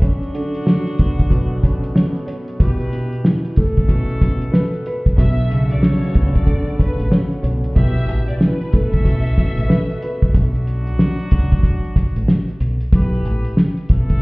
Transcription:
0.02 F#3 C#4 D4 F#4, kick, closed hi-hat
0.23 closed hi-hat
0.34 D3, closed hi-hat
0.54 closed hi-hat
0.66 F#3, snare
0.87 closed hi-hat
0.98 B3, kick, closed hi-hat
1.19 kick, closed hi-hat
1.30 B2, kick, closed hi-hat
1.63 C#4, kick, closed hi-hat
1.84 closed hi-hat
1.95 C#5, snare
2.16 closed hi-hat
2.26 C#5, closed hi-hat
2.48 closed hi-hat
2.59 B2 E4 G4 B4, kick, closed hi-hat
2.81 closed hi-hat
2.93 B2, closed hi-hat
3.12 closed hi-hat
3.24 E3, snare
3.45 closed hi-hat
3.56 A3 C#4 E4 A4, kick, closed hi-hat
3.77 kick, closed hi-hat
3.88 B2, kick, closed hi-hat
4.10 closed hi-hat
4.21 B2, kick, snare, closed hi-hat
4.42 closed hi-hat
4.52 B4, snare
4.74 closed hi-hat
4.86 B4, closed hi-hat
5.06 kick, closed hi-hat
5.18 B1 B2 D4 F#4 A4 E5, kick, closed hi-hat
5.39 closed hi-hat
5.50 C#3, closed hi-hat
5.70 D5, closed hi-hat
5.82 F#3 C#5, snare
6.03 closed hi-hat
6.14 C#2 B3, kick, closed hi-hat
6.35 D5, kick, closed hi-hat
6.46 D3, kick, closed hi-hat
6.68 closed hi-hat
6.79 C#4 B4, kick, closed hi-hat
7.00 A1, closed hi-hat
7.11 C#5, snare
7.32 closed hi-hat
7.42 B1 C#5, closed hi-hat
7.64 closed hi-hat
7.75 B1 B2 B3 E4 G4 E5, kick, closed hi-hat
7.97 closed hi-hat
8.08 A1 B2, closed hi-hat
8.28 D5, closed hi-hat
8.40 E3 B4, snare
8.61 closed hi-hat
8.70 B1 A3 C#4 E4 A4, kick, closed hi-hat
8.93 E5, kick, closed hi-hat
9.05 B2, kick, closed hi-hat
9.26 closed hi-hat
9.38 B2, kick, snare, closed hi-hat
9.58 A1, closed hi-hat
9.68 B4, snare
9.90 closed hi-hat
10.02 B4, closed hi-hat
10.22 kick, closed hi-hat
10.34 B1 F#3 D4 F#4, kick, closed hi-hat
10.55 closed hi-hat
10.67 closed hi-hat
10.87 closed hi-hat
10.99 snare
11.19 closed hi-hat
11.31 C#2, kick, closed hi-hat
11.52 kick, closed hi-hat
11.63 kick, closed hi-hat
11.84 closed hi-hat
11.96 kick, closed hi-hat
12.16 A1, closed hi-hat
12.28 snare
12.48 closed hi-hat
12.60 B1, closed hi-hat
12.81 closed hi-hat
12.93 B1 E4 G4 B4, kick, closed hi-hat
13.13 closed hi-hat
13.25 A1, closed hi-hat
13.45 closed hi-hat
13.57 snare
13.77 closed hi-hat
13.89 B1 C#4 E4 A4, kick, closed hi-hat
14.10 kick, closed hi-hat

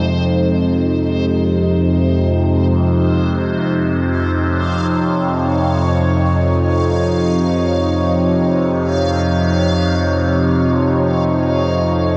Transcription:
Already playing: F2 C3 F3 G#3 D#4 C5
3.97 F5
4.26 C#5

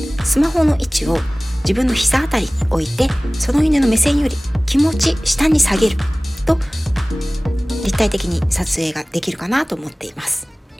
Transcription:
0.09 F#1
0.20 kick, clap
0.44 open hi-hat
0.57 D#2
0.68 kick
0.92 F#1, open hi-hat
1.05 F#1 B3 C#4 D#4 F#4 A#4
1.16 B3 C#4 D#4 F#4 A#4, kick, clap
1.30 A#1
1.40 open hi-hat
1.64 A#1 A#3 C#4 F4 G#4 A#4, kick
1.88 A#3 C#4 F4 G#4 A#4, clap, open hi-hat
2.02 G#1
2.13 kick, clap
2.37 open hi-hat
2.50 C#2
2.61 kick
2.86 A#2, open hi-hat
2.99 F1, kick
3.10 kick, clap
3.23 A#1 A#3 C#4 F4 G#4 A#4
3.34 open hi-hat
3.58 F#1 G#3 C#4 F4 F#4 A#4, kick
3.72 closed hi-hat
3.82 G#3 C#4 F4 F#4 A#4, open hi-hat
3.96 C#2, closed hi-hat
4.07 kick, clap
4.20 closed hi-hat
4.31 open hi-hat
4.44 A#1, closed hi-hat
4.55 kick
4.68 closed hi-hat
4.79 F#2, open hi-hat
4.92 C#2 G#3 C#4 F4 F#4 A#4, closed hi-hat
5.03 G#3 C#4 F4 F#4 A#4, kick, clap
5.17 D#1, closed hi-hat
5.28 open hi-hat
5.41 closed hi-hat
5.51 D#1 F#3 C#4 D#4 F4 A#4, kick
5.65 closed hi-hat
5.76 F#3 C#4 D#4 F4 A#4, clap, open hi-hat
5.89 C#2, closed hi-hat
6.00 kick, clap
6.14 closed hi-hat
6.24 open hi-hat
6.38 F#1, closed hi-hat
6.49 kick
6.62 closed hi-hat
6.73 D#2, open hi-hat
6.86 A#1, kick, closed hi-hat
6.97 kick, clap
7.10 D#1 F#3 C#4 D#4 F4 A#4, closed hi-hat
7.21 open hi-hat
7.35 closed hi-hat
7.45 B1 B3 C#4 D#4 F#4 A#4, kick
7.59 closed hi-hat
7.69 B3 C#4 D#4 F#4 A#4, open hi-hat
7.83 F#1, closed hi-hat
7.94 kick, clap
8.07 closed hi-hat
8.18 open hi-hat
8.31 D#2, closed hi-hat
8.42 kick
8.56 closed hi-hat
8.66 F#1, open hi-hat

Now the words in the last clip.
スマホの位置を自分の膝あたりに置いてその犬の目線より気持ち下に下げると立体的に撮影ができるかなと思っています。